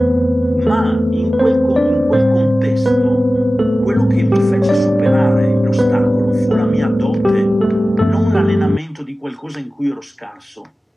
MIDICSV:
0, 0, Header, 1, 2, 480
1, 0, Start_track
1, 0, Key_signature, 0, "minor"
1, 0, Tempo, 731707
1, 1404, Time_signature, 4, 2, 24, 8
1, 5762, End_track
2, 0, Start_track
2, 0, Title_t, "Tine electric piano"
2, 0, Program_c, 0, 4
2, 0, Control_c, 0, 64, 127
2, 0, Note_on_c, 0, 41, 51
2, 0, Note_on_c, 0, 52, 49
2, 0, Note_on_c, 0, 57, 54
2, 0, Note_on_c, 0, 59, 66
2, 0, Note_on_c, 0, 60, 69
2, 0, Note_on_c, 0, 71, 84
2, 0, Note_on_c, 0, 72, 87
2, 415, Note_off_c, 0, 71, 0
2, 420, Note_off_c, 0, 59, 0
2, 438, Note_off_c, 0, 57, 0
2, 438, Note_on_c, 0, 69, 88
2, 446, Note_on_c, 0, 57, 69
2, 857, Note_off_c, 0, 69, 0
2, 861, Note_off_c, 0, 57, 0
2, 873, Note_on_c, 0, 71, 64
2, 915, Note_off_c, 0, 72, 0
2, 915, Note_on_c, 0, 72, 91
2, 917, Note_off_c, 0, 71, 0
2, 924, Note_off_c, 0, 60, 0
2, 924, Note_on_c, 0, 60, 69
2, 1147, Note_off_c, 0, 60, 0
2, 1156, Note_on_c, 0, 74, 87
2, 1166, Note_off_c, 0, 72, 0
2, 1167, Note_on_c, 0, 62, 68
2, 1376, Note_off_c, 0, 41, 0
2, 1377, Note_off_c, 0, 52, 0
2, 1389, Note_off_c, 0, 62, 0
2, 1399, Note_on_c, 0, 72, 91
2, 1401, Note_on_c, 0, 45, 53
2, 1406, Note_on_c, 0, 55, 49
2, 1407, Note_off_c, 0, 74, 0
2, 1408, Note_on_c, 0, 60, 66
2, 1412, Control_c, 0, 64, 0
2, 1517, Control_c, 0, 64, 127
2, 1860, Note_off_c, 0, 60, 0
2, 1875, Note_on_c, 0, 71, 91
2, 1885, Note_on_c, 0, 59, 69
2, 1896, Note_off_c, 0, 72, 0
2, 2338, Note_off_c, 0, 59, 0
2, 2356, Note_on_c, 0, 69, 87
2, 2366, Note_on_c, 0, 57, 63
2, 2374, Note_off_c, 0, 71, 0
2, 2591, Note_off_c, 0, 45, 0
2, 2591, Note_off_c, 0, 55, 0
2, 2598, Note_on_c, 0, 55, 44
2, 2599, Note_on_c, 0, 45, 50
2, 2604, Note_on_c, 0, 60, 53
2, 2817, Note_off_c, 0, 45, 0
2, 2817, Note_off_c, 0, 55, 0
2, 2819, Note_off_c, 0, 57, 0
2, 2820, Note_off_c, 0, 60, 0
2, 2834, Note_on_c, 0, 67, 90
2, 2848, Note_on_c, 0, 55, 67
2, 2855, Note_off_c, 0, 69, 0
2, 3027, Note_off_c, 0, 67, 0
2, 3030, Note_on_c, 0, 73, 70
2, 3034, Note_off_c, 0, 55, 0
2, 3076, Note_off_c, 0, 73, 0
2, 3076, Note_on_c, 0, 74, 93
2, 3090, Note_on_c, 0, 62, 71
2, 3310, Note_off_c, 0, 62, 0
2, 3318, Note_on_c, 0, 72, 90
2, 3322, Note_on_c, 0, 45, 51
2, 3324, Note_on_c, 0, 55, 48
2, 3327, Note_off_c, 0, 74, 0
2, 3329, Note_on_c, 0, 60, 72
2, 3775, Note_off_c, 0, 72, 0
2, 3796, Note_on_c, 0, 71, 92
2, 3806, Note_on_c, 0, 59, 72
2, 4016, Note_off_c, 0, 45, 0
2, 4018, Note_off_c, 0, 55, 0
2, 4020, Note_off_c, 0, 60, 0
2, 4254, Note_off_c, 0, 71, 0
2, 4259, Note_off_c, 0, 59, 0
2, 4271, Note_on_c, 0, 69, 89
2, 4286, Note_on_c, 0, 57, 72
2, 4739, Note_off_c, 0, 57, 0
2, 4755, Note_on_c, 0, 67, 89
2, 4766, Note_on_c, 0, 55, 65
2, 4772, Note_off_c, 0, 69, 0
2, 4982, Note_off_c, 0, 67, 0
2, 4988, Note_off_c, 0, 55, 0
2, 4994, Note_on_c, 0, 69, 88
2, 5009, Note_on_c, 0, 57, 65
2, 5230, Note_off_c, 0, 57, 0
2, 5232, Note_off_c, 0, 69, 0
2, 5240, Note_on_c, 0, 69, 96
2, 5248, Note_on_c, 0, 43, 57
2, 5251, Note_on_c, 0, 53, 51
2, 5253, Control_c, 0, 64, 0
2, 5256, Note_on_c, 0, 59, 57
2, 5257, Note_on_c, 0, 57, 77
2, 5383, Control_c, 0, 64, 127
2, 5474, Note_off_c, 0, 57, 0
2, 5475, Note_on_c, 0, 67, 88
2, 5489, Note_off_c, 0, 69, 0
2, 5489, Note_on_c, 0, 55, 66
2, 5762, Note_off_c, 0, 43, 0
2, 5762, Note_off_c, 0, 53, 0
2, 5762, Note_off_c, 0, 55, 0
2, 5762, Note_off_c, 0, 59, 0
2, 5762, Note_off_c, 0, 67, 0
2, 5762, End_track
0, 0, End_of_file